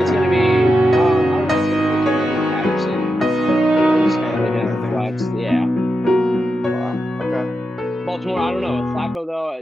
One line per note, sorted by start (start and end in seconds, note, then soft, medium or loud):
0.00 1.46 F#1 medium
0.00 1.46 F#2 medium
0.00 1.47 F#2 medium
0.00 1.47 A#2 medium
0.00 3.16 D#3 medium
0.00 1.47 C#4 medium
0.00 1.45 F#4 loud
0.00 0.89 A#4 medium
0.00 0.96 C#5 medium
0.08 0.64 C#3 soft
0.35 1.45 A#2 medium
0.65 1.21 C#3 medium
0.93 1.47 D#3 medium
0.93 1.46 B4 medium
0.93 1.48 D#5 medium
1.22 1.49 C#3 soft
1.47 3.17 G#1 medium
1.47 3.18 G#2 medium
1.47 3.17 G#2 medium
1.47 3.18 B3 medium
1.47 2.88 D#4 medium
1.47 3.18 F#4 medium
1.47 2.03 B4 medium
1.47 2.08 D#5 loud
1.79 2.34 D#3 soft
2.06 3.18 B3 medium
2.06 2.59 G#4 medium
2.06 2.64 C#5 medium
2.35 2.91 D#3 medium
2.63 3.19 F#3 medium
2.63 3.17 G#4 medium
2.63 3.20 B4 medium
2.92 3.19 D#3 soft
3.18 4.89 B1 medium
3.18 4.89 B2 medium
3.18 4.91 D#3 medium
3.18 4.91 F#3 medium
3.18 4.59 D#4 loud
3.18 4.91 D#4 medium
3.18 3.74 B4 medium
3.18 3.80 D#5 loud
3.48 4.04 F#3 soft
3.48 4.85 C#5 medium
3.77 4.90 D#4 medium
3.77 4.31 F#4 medium
3.77 4.31 A#4 medium
4.06 4.61 F#3 medium
4.34 4.90 A#2 medium
4.34 4.76 F#4 medium
4.34 4.76 B4 medium
4.63 4.91 F#3 soft
4.91 6.59 B2 soft
5.20 5.75 F#3 soft
5.48 6.86 B3 soft
5.48 6.60 D#4 soft
5.76 6.33 F#3 soft
6.04 6.61 A#3 soft
6.04 6.90 F#4 medium
6.04 6.66 A#4 medium
6.34 6.63 F#3 soft
6.63 8.33 B2 soft
6.63 7.49 F#4 medium
6.63 7.24 C#5 medium
6.93 8.06 F#3 soft
7.21 8.34 D#4 soft
7.21 7.81 B4 medium
7.78 8.36 B3 soft
7.78 8.39 A4 medium
8.36 9.15 E2 soft
8.36 9.15 B3 soft
8.36 9.15 G#4 medium
8.67 9.15 B2 soft
8.96 9.15 G#3 soft